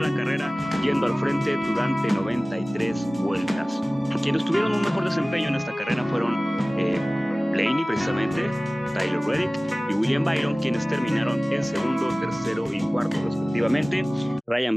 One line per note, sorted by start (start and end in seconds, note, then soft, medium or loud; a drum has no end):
0.00 0.65 E3 medium
0.00 0.65 G#3 medium
0.00 0.34 F#4 loud
0.00 2.08 B4 medium
0.00 2.08 E5 medium
0.00 2.08 C#6 medium
0.00 shaker medium
0.04 0.32 C#2 loud
0.04 0.66 B3 medium
0.04 0.66 C#4 medium
0.04 0.13 D4 medium
0.04 closed hi-hat medium
0.13 0.70 E4 medium
0.25 closed hi-hat soft
0.25 shaker soft
0.34 0.43 F#4 medium
0.34 shaker medium
0.39 1.09 E4 loud
0.39 closed hi-hat medium
0.59 0.87 E2 medium
0.59 kick medium
0.59 snare soft
0.59 closed hi-hat soft
0.59 shaker soft
0.70 1.94 E3 medium
0.70 1.94 G#3 medium
0.70 1.95 B3 medium
0.70 1.95 C#4 medium
0.70 1.96 F#4 medium
0.70 finger snap medium
0.70 snare loud
0.70 clap medium
0.70 shaker medium
0.94 closed hi-hat soft
0.94 shaker medium
1.07 1.24 C#2 medium
1.07 kick loud
1.07 closed hi-hat medium
1.07 shaker soft
1.11 2.77 E4 loud
1.29 1.40 C#3 loud
1.29 kick medium
1.29 closed hi-hat medium
1.29 shaker soft
1.41 closed hi-hat medium
1.41 shaker medium
1.62 muted fingered electric bass stroke soft
1.62 kick medium
1.62 snare soft
1.62 closed hi-hat soft
1.62 shaker soft
1.75 2.05 C#2 medium
1.75 closed hi-hat medium
1.97 closed hi-hat soft
1.97 shaker soft
2.08 2.72 F#3 medium
2.08 2.72 G#3 medium
2.08 2.73 A#3 medium
2.08 2.78 A#4 medium
2.08 2.78 F#5 medium
2.08 2.78 E6 medium
2.08 finger snap medium
2.08 snare loud
2.08 clap medium
2.08 shaker medium
2.12 2.39 F#1 medium
2.12 2.73 C#4 medium
2.12 2.74 E4 loud
2.31 closed hi-hat soft
2.31 shaker soft
2.45 2.74 C2 medium
2.45 closed hi-hat medium
2.66 closed hi-hat soft
2.66 shaker soft
2.77 3.24 B1 loud
2.77 3.40 F#3 medium
2.77 3.41 A3 medium
2.77 3.41 B3 medium
2.77 3.42 C#4 medium
2.77 3.42 D4 medium
2.77 4.83 B4 medium
2.77 4.83 A5 medium
2.77 5.52 D6 medium
2.77 kick loud
2.77 closed hi-hat medium
2.77 shaker medium
3.01 closed hi-hat soft
3.01 shaker soft
3.14 closed hi-hat medium
3.14 shaker medium
3.35 muted fingered electric bass stroke soft
3.35 kick loud
3.35 snare soft
3.35 closed hi-hat soft
3.35 shaker soft
3.48 4.70 F#3 medium
3.48 4.71 A3 medium
3.48 4.71 B3 medium
3.48 4.72 C#4 medium
3.48 4.72 D4 medium
3.48 finger snap medium
3.48 snare loud
3.48 clap medium
3.48 shaker medium
3.70 closed hi-hat soft
3.70 shaker medium
3.82 4.38 C#2 medium
3.82 kick loud
3.82 closed hi-hat medium
3.82 shaker soft
4.05 closed hi-hat medium
4.05 shaker soft
4.17 closed hi-hat medium
4.17 shaker medium
4.39 snare soft
4.39 closed hi-hat soft
4.39 shaker soft
4.52 4.80 B1 loud
4.52 5.24 F4 loud
4.52 closed hi-hat medium
4.73 closed hi-hat soft
4.73 shaker soft
4.84 5.48 F3 medium
4.84 5.49 A3 medium
4.84 5.54 F4 medium
4.84 5.54 C5 medium
4.84 finger snap medium
4.84 snare loud
4.84 clap medium
4.84 shaker medium
4.88 5.04 D2 loud
4.88 5.49 C4 medium
4.88 5.49 D4 medium
4.88 5.50 E5 medium
5.07 5.19 C2 medium
5.07 closed hi-hat soft
5.07 shaker medium
5.22 5.94 G#4 loud
5.22 open hi-hat soft
5.40 5.56 D2 medium
5.40 closed hi-hat soft
5.40 shaker soft
5.55 7.60 B4 medium
5.55 7.60 E5 medium
5.55 7.60 C#6 medium
5.88 6.15 C#2 medium
5.88 6.14 E3 loud
5.88 6.15 G#3 medium
5.88 6.15 B3 loud
5.88 6.16 C#4 loud
5.88 kick loud
5.88 snare loud
5.88 crash medium
5.93 6.28 F#4 loud
5.99 6.20 E4 loud
6.26 6.61 E4 loud
6.58 6.84 C#2 loud
6.58 6.83 E3 loud
6.58 6.83 G#3 loud
6.58 6.84 B3 loud
6.58 6.97 C#4 medium
6.58 6.85 C#4 loud
6.58 6.85 E4 loud
6.58 kick loud
6.58 snare loud
6.93 7.18 C#2 loud
6.93 7.18 E3 loud
6.93 7.18 G#3 loud
6.93 7.19 B3 loud
6.93 7.32 B3 medium
6.93 7.19 C#4 medium
6.93 kick loud
6.93 snare loud
6.97 7.20 E4 loud
7.31 7.64 C#4 medium
7.61 8.30 A#4 medium
7.61 8.30 F#5 medium
7.61 8.30 E6 medium
7.66 7.96 E4 loud
7.96 8.22 F#1 loud
7.96 8.21 F#3 loud
7.96 8.22 A#3 loud
7.96 8.23 C#4 loud
7.96 8.23 E4 loud
7.96 kick loud
7.96 snare loud
7.96 crash medium
8.00 8.31 F#4 loud
8.31 8.86 B1 loud
8.31 9.53 D3 medium
8.31 9.54 A3 medium
8.31 9.54 B3 medium
8.31 8.97 B3 medium
8.31 10.36 B4 medium
8.31 9.55 C#5 medium
8.31 10.36 A5 medium
8.31 kick loud
8.31 closed hi-hat medium
8.31 shaker medium
8.35 9.55 F#4 medium
8.52 closed hi-hat soft
8.52 shaker soft
8.66 closed hi-hat medium
8.86 kick medium
8.86 closed hi-hat soft
8.86 shaker soft
9.00 finger snap medium
9.00 cross-stick loud
9.00 closed hi-hat medium
9.00 shaker medium
9.04 9.34 D4 medium
9.22 closed hi-hat soft
9.22 shaker soft
9.33 9.90 A1 medium
9.33 9.68 C#4 medium
9.33 kick medium
9.33 closed hi-hat medium
9.33 shaker soft
9.56 closed hi-hat medium
9.56 shaker soft
9.68 9.86 B3 medium
9.68 closed hi-hat medium
9.68 shaker medium
9.90 closed hi-hat soft
9.90 shaker soft
10.03 10.32 C#2 medium
10.03 10.38 C#3 medium
10.03 10.37 A3 medium
10.03 10.39 B3 medium
10.03 10.43 C#4 medium
10.03 10.40 C#4 medium
10.03 10.40 F#4 medium
10.03 closed hi-hat medium
10.03 shaker soft
10.25 closed hi-hat soft
10.25 shaker soft
10.36 10.94 D2 medium
10.36 10.99 F3 medium
10.36 11.00 A3 medium
10.36 11.00 C4 medium
10.36 11.06 D5 medium
10.36 11.06 A5 medium
10.36 finger snap medium
10.36 cross-stick medium
10.36 closed hi-hat medium
10.36 shaker medium
10.40 10.77 C4 medium
10.40 11.01 D4 medium
10.40 11.01 E4 medium
10.59 closed hi-hat soft
10.59 shaker soft
10.74 11.09 B3 medium
10.74 closed hi-hat medium
10.93 closed hi-hat soft
10.93 shaker soft
11.06 11.63 C#2 medium
11.06 12.29 E3 medium
11.06 12.29 G#3 medium
11.06 12.30 B3 medium
11.06 12.30 C#4 medium
11.06 11.16 D#4 medium
11.06 13.11 B4 medium
11.06 13.11 E5 medium
11.06 13.11 C#6 medium
11.06 closed hi-hat medium
11.06 shaker medium
11.11 11.80 C#4 medium
11.16 12.34 E4 medium
11.29 closed hi-hat soft
11.29 shaker soft
11.43 closed hi-hat medium
11.63 kick medium
11.63 closed hi-hat soft
11.63 shaker soft
11.76 12.46 E4 medium
11.76 finger snap medium
11.76 cross-stick loud
11.76 closed hi-hat medium
11.76 shaker medium
11.97 closed hi-hat soft
11.97 shaker soft
12.09 12.66 B1 medium
12.09 kick medium
12.09 closed hi-hat medium
12.09 shaker soft
12.32 kick medium
12.32 closed hi-hat medium
12.32 shaker soft
12.45 closed hi-hat medium
12.45 shaker medium
12.65 kick medium
12.65 cross-stick soft
12.65 closed hi-hat soft
12.65 shaker soft
12.79 13.08 G#1 loud
12.79 13.13 E3 medium
12.79 13.13 G#3 medium
12.79 13.14 B3 medium
12.79 13.15 C#4 medium
12.79 13.15 E4 medium
12.79 closed hi-hat medium
12.79 shaker soft
13.00 closed hi-hat soft
13.00 shaker soft
13.11 13.70 F#1 medium
13.11 13.76 E3 medium
13.11 13.76 G#3 medium
13.11 13.82 A#4 medium
13.11 13.80 F#5 medium
13.11 13.82 E6 medium
13.11 finger snap medium
13.11 cross-stick medium
13.11 closed hi-hat medium
13.11 shaker medium
13.16 13.76 A#3 medium
13.16 13.77 C#4 medium
13.16 13.77 F#4 medium
13.34 closed hi-hat soft
13.34 shaker soft
13.48 open hi-hat soft
13.68 closed hi-hat soft
13.68 shaker soft
13.82 14.38 B1 loud
13.82 14.41 D3 medium
13.82 14.41 A3 medium
13.82 14.41 B3 medium
13.82 14.41 C#4 medium
13.82 14.41 B4 medium
13.82 14.41 F#5 medium
13.82 14.41 D6 medium
13.82 kick loud
13.82 closed hi-hat medium
13.82 shaker medium
13.86 13.93 F4 medium
13.92 14.41 F#4 loud
14.04 closed hi-hat soft
14.04 shaker soft
14.17 closed hi-hat medium
14.38 kick medium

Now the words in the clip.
la carrera yendo al frente durante 93 vueltas. Quienes tuvieron un mejor desempeño en esta carrera fueron eh, Blaney precisamente, Tyler Reddick y William Byron, quienes terminaron en segundo, tercero y cuarto respectivamente. Ryan